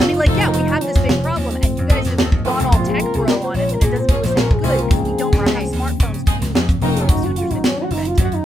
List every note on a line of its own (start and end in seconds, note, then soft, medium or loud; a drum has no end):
0.00 0.19 F#1 medium
0.00 0.26 D#3 medium
0.00 0.12 F#3 medium
0.00 0.28 F#3 medium
0.00 0.27 A3 medium
0.00 0.28 C#4 medium
0.00 0.12 D#4 medium
0.00 0.23 F4 loud
0.00 0.29 F#4 medium
0.00 0.12 A4 medium
0.00 snare loud
0.14 closed hi-hat soft
0.22 0.29 D4 medium
0.26 0.46 F1 medium
0.26 1.17 D#3 medium
0.26 1.17 F3 medium
0.26 0.63 F3 loud
0.26 1.17 A3 medium
0.26 0.83 D#4 loud
0.26 0.63 D#4 medium
0.26 1.18 F4 medium
0.26 0.63 A4 loud
0.26 1.17 C5 medium
0.26 kick loud
0.26 open hi-hat medium
0.41 closed hi-hat medium
0.54 0.74 F1 loud
0.54 closed hi-hat medium
0.68 closed hi-hat soft
0.81 1.36 C#4 loud
0.81 closed hi-hat medium
0.95 1.05 F2 medium
0.95 kick loud
0.95 snare soft
0.95 closed hi-hat soft
1.09 1.28 F1 loud
1.09 snare loud
1.24 closed hi-hat soft
1.36 1.56 D#2 medium
1.36 1.53 C#4 medium
1.36 open hi-hat medium
1.51 2.45 C4 medium
1.51 closed hi-hat medium
1.63 kick medium
1.63 closed hi-hat medium
1.77 1.87 F2 loud
1.77 closed hi-hat soft
1.90 2.00 F3 medium
1.90 2.00 D#4 medium
1.90 2.00 A4 medium
1.90 kick loud
1.90 closed hi-hat medium
2.05 2.15 F2 loud
2.05 snare soft
2.05 closed hi-hat medium
2.17 2.29 D#2 medium
2.17 2.30 F3 medium
2.17 2.30 D#4 medium
2.17 2.30 A4 medium
2.17 snare loud
2.32 2.42 D#2 medium
2.32 kick medium
2.44 2.68 D#3 medium
2.44 2.68 F3 medium
2.44 2.81 F3 medium
2.44 2.68 A3 medium
2.44 2.68 C4 medium
2.44 2.81 C#4 loud
2.44 2.68 F4 medium
2.44 2.81 A4 loud
2.44 open hi-hat medium
2.60 2.69 C2 medium
2.60 closed hi-hat medium
2.72 3.03 A#1 loud
2.72 3.63 C#3 medium
2.72 3.63 G#3 medium
2.72 3.63 A#3 medium
2.72 3.63 C4 medium
2.72 3.64 F4 medium
2.72 2.91 F4 loud
2.72 kick loud
2.72 closed hi-hat medium
2.86 3.03 G#4 medium
2.86 closed hi-hat soft
3.00 3.18 A#4 loud
3.00 closed hi-hat medium
3.14 3.24 C2 medium
3.14 3.28 G#4 medium
3.14 closed hi-hat soft
3.28 3.35 A#4 loud
3.28 snare loud
3.42 3.49 C5 loud
3.42 closed hi-hat soft
3.54 3.74 A#1 loud
3.54 3.74 C#5 loud
3.54 open hi-hat medium
3.69 3.86 A#4 loud
3.69 closed hi-hat medium
3.81 4.01 A#2 loud
3.81 4.00 G#4 loud
3.81 kick medium
3.81 closed hi-hat loud
3.96 4.13 C5 loud
3.96 closed hi-hat soft
4.09 4.19 F3 medium
4.09 4.19 C#4 medium
4.09 4.18 G#4 loud
4.09 4.25 C#5 loud
4.09 kick medium
4.09 closed hi-hat medium
4.24 4.33 A#1 loud
4.24 4.40 C5 loud
4.24 snare soft
4.24 closed hi-hat medium
4.36 4.56 A#1 medium
4.36 4.49 F3 medium
4.36 4.49 C#4 medium
4.36 4.49 G#4 medium
4.36 4.55 A#4 loud
4.36 snare loud
4.51 4.65 G#4 medium
4.51 kick medium
4.63 4.83 C2 medium
4.63 4.86 C#3 medium
4.63 4.81 F3 medium
4.63 4.86 G#3 medium
4.63 4.86 A#3 medium
4.63 4.87 C4 medium
4.63 4.81 C#4 medium
4.63 4.87 F4 medium
4.63 4.81 G#4 loud
4.63 4.82 C5 loud
4.63 open hi-hat medium
4.79 4.92 A#4 medium
4.79 closed hi-hat medium
4.90 5.11 C#2 medium
4.90 5.81 C#3 medium
4.90 5.81 F3 medium
4.90 5.81 A#3 medium
4.90 5.82 C4 medium
4.90 5.82 D#4 medium
4.90 5.97 G#4 loud
4.90 kick loud
4.90 closed hi-hat medium
5.05 closed hi-hat soft
5.18 closed hi-hat medium
5.33 5.42 C#3 loud
5.33 kick loud
5.33 snare soft
5.33 closed hi-hat soft
5.45 5.65 C#2 loud
5.45 snare loud
5.61 closed hi-hat soft
5.72 5.92 D#2 medium
5.72 open hi-hat medium
5.88 closed hi-hat medium
6.00 6.20 C#3 loud
6.00 kick medium
6.00 closed hi-hat medium
6.14 closed hi-hat soft
6.27 6.36 F3 medium
6.27 6.37 D#4 medium
6.27 6.36 G#4 loud
6.27 kick medium
6.27 closed hi-hat medium
6.42 6.51 C#2 loud
6.42 snare soft
6.42 closed hi-hat medium
6.54 6.74 F2 loud
6.54 6.67 F3 medium
6.54 6.67 D#4 medium
6.54 6.67 G#4 medium
6.54 snare loud
6.69 kick medium
6.69 closed hi-hat soft
6.81 7.09 F1 medium
6.81 7.04 C#3 medium
6.81 7.04 F3 medium
6.81 7.18 F#3 loud
6.81 7.05 A#3 medium
6.81 7.05 C4 medium
6.81 7.05 D#4 medium
6.81 7.18 D#4 loud
6.81 6.89 D#4 medium
6.81 7.18 A#4 loud
6.81 open hi-hat medium
6.97 7.12 C#4 medium
6.97 closed hi-hat medium
7.08 7.39 F#1 loud
7.08 7.99 D#3 medium
7.08 7.99 F#3 medium
7.08 7.99 A3 medium
7.08 8.00 C#4 medium
7.08 7.26 D#4 loud
7.08 8.00 F#4 medium
7.08 kick loud
7.08 closed hi-hat medium
7.23 7.39 F#4 medium
7.23 closed hi-hat soft
7.36 7.54 F4 medium
7.36 closed hi-hat medium
7.50 7.60 G#1 medium
7.50 7.67 D#4 medium
7.50 closed hi-hat soft
7.64 7.81 C#4 loud
7.64 snare loud
7.79 7.94 F#4 loud
7.90 8.10 F#1 medium
7.90 8.09 D#4 medium
7.90 open hi-hat medium
8.05 8.19 F4 medium
8.05 closed hi-hat medium
8.18 8.38 F#2 loud
8.18 8.36 F#4 loud
8.18 kick medium
8.18 closed hi-hat medium
8.32 8.44 D#4 loud
8.32 closed hi-hat soft